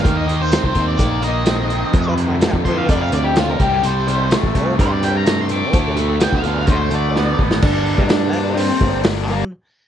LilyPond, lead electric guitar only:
\new Staff \with { instrumentName = "Lead electric guitar" } { \time 4/4 \key g \minor \tempo 4 = 127 f''16 ees''8 c''8 c''8 d''8. ees''4.~ | ees''8 r4 c'''16 f''16 d''16 f''16 d''16 g'16 f'16 bes'16 g'8 | c''4 r4 c''16 d''16 g''16 bes''8 c'''16 d'''8~ | d'''8 r8 g''16 f''8 f''16 c''8 d''4 r8 |
d'4 d'4 c'4 r8 bes8 | }